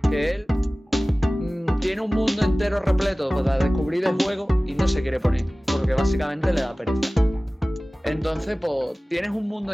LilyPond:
<<
  \new Staff \with { instrumentName = "Synth pluck" } { \time 4/4 \key g \lydian \tempo 4 = 101 <a b d' g'>16 r8 <a b d' g'>16 r8 <a b d' g'>16 r16 <a b d' g'>16 r8 <a b d' g'>16 r8 <a b d' g'>16 r16 | <fis b d' fis'>16 r8 <fis b d' fis'>16 r8 <fis b d' fis'>16 r16 <fis b d' fis'>16 r8 <fis b d' fis'>16 r8 <fis b d' fis'>16 r16 | <g c' e' g'>16 r8 <g c' e' g'>16 r8 <g c' e' g'>16 r16 <g c' e' g'>16 r8 <g c' e' g'>16 r8 <g c' e' g'>16 r16 | <a cis' e' a'>16 r8 <a cis' e' a'>16 r8 <a cis' e' a'>16 r16 <a cis' e' a'>16 r8 <a cis' e' a'>16 r8 <a cis' e' a'>16 r16 | }
  \new Staff \with { instrumentName = "808-style bass" } { \clef bass \time 4/4 \key g \lydian g,,8. b,,8 r16 a,,16 r16 g,,8 r4 g,,16 r16 | b,,8. a,,8 r16 b,,16 r16 b,,8 r4 a,,16 r16 | c,8. e,8 r16 d,16 r16 c,8 r4 c,16 r16 | a,,8. g,,8 r16 a,,16 r16 a,,8 r4 g,,16 r16 | }
  \new DrumStaff \with { instrumentName = "Drums" } \drummode { \time 4/4 <hh bd>8. bd16 hh8 sn16 bd16 <hh bd>8. <bd ss>16 <hh sn>8. sn16 | <hh bd>8. bd16 <hh sn>8. bd16 <hh bd>8. ss16 <hh sn>8 bd8 | <hh bd>8. bd16 hh8 sn16 bd16 <hh bd>8. <bd ss>16 <hh sn>8. sn16 | <hh bd>8. bd16 hh8. bd16 hh8. ss16 <hh sn>4 | }
>>